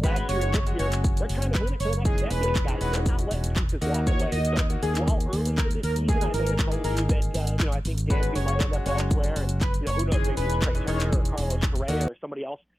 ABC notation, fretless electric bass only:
X:1
M:4/4
L:1/8
Q:1/4=119
K:C#dor
V:1 name="Fretless electric bass" clef=bass
G,,, F,,,2 F,,,2 F,,,2 F,,,- | F,,, E,,,2 E,,,2 E,,,2 D,,- | D,, D,,2 D,,2 D,,2 D,,- | D,, G,,,2 G,,,2 G,,,2 G,,,- |
G,,, F,,,2 F,,,2 F,,,2 F,,,- | F,,, E,,,2 E,,,2 E,,,2 D,, |]